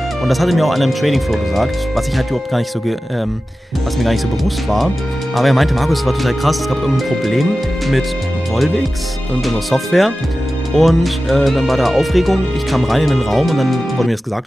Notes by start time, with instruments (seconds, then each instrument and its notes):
Already playing: 808-style bass C2, tine electric piano C3 C4 D4 D#4 F4 A#4, nylon-string guitar C3 F3 D#4, string section A#4 F5 A#5 D6, alto saxophone F5
0.11 nylon-string guitar A#3, alto saxophone D5, closed hi-hat
0.35 alto saxophone A#4
0.48 tine electric piano G#2 D#3 C4, nylon-string guitar G#2, string section G#3 G5 C6 D#6, closed hi-hat
0.53 tine electric piano G4 A#4, alto saxophone C5
0.76 closed hi-hat
0.92 nylon-string guitar A#3, closed hi-hat
1.15 808-style bass D#2, nylon-string guitar C4, kick, closed hi-hat
1.32 nylon-string guitar D#4, cross-stick, closed hi-hat
1.56 closed hi-hat
1.73 808-style bass G#1, nylon-string guitar C4, closed hi-hat
1.97 closed hi-hat
2.13 celesta G#5, kick, snare
3.72 808-style bass C2, tine electric piano C3 C4 D4, nylon-string guitar C3, string section A#4 G5 C6 D#6, kick, closed hi-hat, crash
3.77 tine electric piano D#4 A#4
4.00 closed hi-hat
4.16 nylon-string guitar G3, celesta G5, closed hi-hat
4.39 808-style bass C2, kick, closed hi-hat
4.56 nylon-string guitar A#3, snare, closed hi-hat
4.81 closed hi-hat
4.97 nylon-string guitar G3, alto saxophone A#4, closed hi-hat
5.22 closed hi-hat
5.37 nylon-string guitar A#3, closed hi-hat
5.61 808-style bass C2, kick, closed hi-hat
5.78 celesta A#5, closed hi-hat
5.93 alto saxophone G#4
6.17 tine electric piano C3 C4 D4 D#4 A#4, nylon-string guitar A#3, snare, closed hi-hat
6.41 closed hi-hat
6.59 nylon-string guitar D#4, alto saxophone G#4, closed hi-hat
6.96 tine electric piano F3 C4 D#4, nylon-string guitar F3, string section G#3 F5, closed hi-hat
7.01 tine electric piano G4 G#4, alto saxophone C5
7.24 closed hi-hat
7.40 nylon-string guitar C4, alto saxophone C5, closed hi-hat
7.63 808-style bass F1, kick, closed hi-hat
7.81 nylon-string guitar D#4, snare, closed hi-hat
8.04 closed hi-hat
8.21 808-style bass F2, nylon-string guitar C4, closed hi-hat
8.46 closed hi-hat
8.61 nylon-string guitar D#4, closed hi-hat
8.86 808-style bass D#1, kick, closed hi-hat
9.02 nylon-string guitar C4, closed hi-hat
9.43 nylon-string guitar D#4, celesta D#6, snare, closed hi-hat
9.66 closed hi-hat
9.71 celesta G6
9.83 nylon-string guitar G#4, closed hi-hat
9.92 celesta G#6
10.21 808-style bass C2, tine electric piano C3 C4 D4, nylon-string guitar C3, string section A#4 A#5, kick, closed hi-hat
10.26 tine electric piano D#4 A#4
10.49 closed hi-hat
10.64 nylon-string guitar A#3, closed hi-hat
10.88 808-style bass C2, kick, closed hi-hat
11.05 nylon-string guitar D#4, snare, closed hi-hat
11.29 closed hi-hat
11.45 nylon-string guitar A#3, alto saxophone A#4, closed hi-hat
11.70 closed hi-hat
11.85 nylon-string guitar D#4, closed hi-hat
12.10 808-style bass C2, kick, closed hi-hat
12.26 nylon-string guitar A#3, closed hi-hat
12.36 alto saxophone G4
12.42 alto saxophone G#4
12.67 nylon-string guitar D#4, snare, closed hi-hat
12.90 closed hi-hat
13.07 nylon-string guitar F4, alto saxophone G#4, celesta D#6, closed hi-hat
13.31 nylon-string guitar G4, alto saxophone G4
13.45 tine electric piano F3 C4 D#4, nylon-string guitar F3, string section G#3 F5 C6, closed hi-hat
13.50 tine electric piano G#3 G5
13.73 closed hi-hat
13.89 nylon-string guitar C4, closed hi-hat